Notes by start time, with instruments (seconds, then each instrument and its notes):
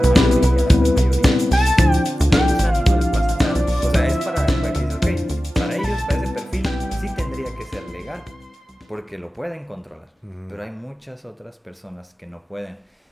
Already playing: analog synth pad C3 G3 B3 E4, analog synth lead B4
0.04 analog synth bass C2, closed hi-hat, shaker
0.15 analog synth bass B1, tine electric piano G3 B3 C4 E4 G4, kick, snare, shaker
0.31 closed hi-hat, shaker
0.43 analog synth bass C2, closed hi-hat, shaker
0.58 closed hi-hat, shaker
0.70 analog synth bass D2, tine electric piano G3 B3 C4 E4 B4, kick, closed hi-hat, shaker
0.85 closed hi-hat, shaker
0.97 analog synth bass C2, closed hi-hat, shaker
1.12 closed hi-hat, shaker
1.23 tine electric piano G3 B3 C4 E4 B4, kick, snare, shaker
1.39 closed hi-hat, shaker
1.51 analog synth bass C2, analog synth lead A5, open hi-hat, shaker
1.66 closed hi-hat, shaker
1.77 analog synth bass D2, analog synth pad D3 C4 D4 F4, tine electric piano F3 D4 E4 C5, kick, closed hi-hat, shaker
1.93 closed hi-hat, shaker
2.05 closed hi-hat, shaker
2.20 analog synth bass D2, closed hi-hat, shaker
2.32 analog synth bass C2, tine electric piano F3 D4 E4 A4, analog synth lead G5, kick, snare, shaker
2.48 closed hi-hat, shaker
2.59 analog synth bass A1, closed hi-hat, shaker
2.72 analog synth lead F5, closed hi-hat, shaker
2.86 analog synth bass C2, tine electric piano F3 D4 E4 G4, analog synth lead F5, kick, closed hi-hat, shaker
3.01 closed hi-hat, shaker
3.13 analog synth bass A1, closed hi-hat, shaker
3.29 closed hi-hat, shaker
3.39 tine electric piano F3 D4 E4 C5, analog synth lead D5, kick, snare, shaker
3.55 analog synth bass C2, closed hi-hat, shaker
3.67 analog synth bass B1, open hi-hat, shaker
3.82 analog synth bass C2, closed hi-hat, shaker
3.94 analog synth bass D2, tine electric piano F3 D4 E4 C5, analog synth pad D4, analog synth lead E5, kick, closed hi-hat, shaker
4.09 closed hi-hat, shaker
4.21 closed hi-hat, shaker
4.36 analog synth bass D2, closed hi-hat, shaker
4.48 analog synth bass C2, tine electric piano F3 D4 E4 C5, kick, snare, shaker
4.64 closed hi-hat, shaker
4.75 analog synth bass D2, closed hi-hat, shaker
4.90 closed hi-hat, shaker
5.02 analog synth bass F2, tine electric piano F3 D4 E4 C5, kick, closed hi-hat, shaker
5.17 closed hi-hat, shaker
5.29 analog synth bass D2, closed hi-hat, shaker
5.45 closed hi-hat, shaker
5.55 tine electric piano F3 D4 E4 B4, kick, snare, shaker
5.71 closed hi-hat, shaker
5.78 analog synth lead B5
5.83 analog synth bass B1, analog synth lead A5, open hi-hat, shaker
5.98 closed hi-hat, shaker
6.10 analog synth bass C2, analog synth pad C3 G3 B3 E4, tine electric piano G3 C4 E4 B4, kick, closed hi-hat, shaker
6.25 closed hi-hat, shaker
6.38 closed hi-hat, shaker
6.53 analog synth bass C2, closed hi-hat, shaker
6.64 analog synth bass B1, tine electric piano G3 C4 E4 B4, analog synth lead G5, kick, snare, shaker
6.80 closed hi-hat, shaker
6.91 analog synth bass A1, closed hi-hat, shaker
7.07 closed hi-hat, shaker
7.18 analog synth bass B1, tine electric piano G3 C4 E4 B4, analog synth lead C6, kick, closed hi-hat, shaker
7.34 closed hi-hat, shaker
7.46 analog synth bass A1, closed hi-hat, shaker
7.61 closed hi-hat, shaker
7.72 tine electric piano G3 C4 E4 C5, kick, snare, shaker
7.88 analog synth bass B1, closed hi-hat, shaker
7.99 analog synth bass A1, open hi-hat, shaker
8.15 analog synth bass B1, closed hi-hat, shaker
8.26 analog synth bass C2, tine electric piano G3 C4 E4 B4, kick, closed hi-hat, shaker
8.41 closed hi-hat, shaker
8.54 closed hi-hat, shaker
8.68 analog synth bass C2, closed hi-hat, shaker
8.80 analog synth bass B1, tine electric piano G3 C4 E4 B4, kick, snare, shaker
8.96 closed hi-hat, shaker
9.07 analog synth bass C2, closed hi-hat, shaker
9.23 closed hi-hat, shaker
9.34 analog synth bass D2, tine electric piano G3 C4 E4 B4, kick, closed hi-hat, shaker
9.50 closed hi-hat, shaker
9.62 analog synth bass C2, closed hi-hat, shaker
9.77 closed hi-hat, shaker
9.88 tine electric piano G3 C4 E4 C5, kick, snare, shaker
10.04 shaker
10.15 analog synth bass B1, snare, shaker
10.31 snare, shaker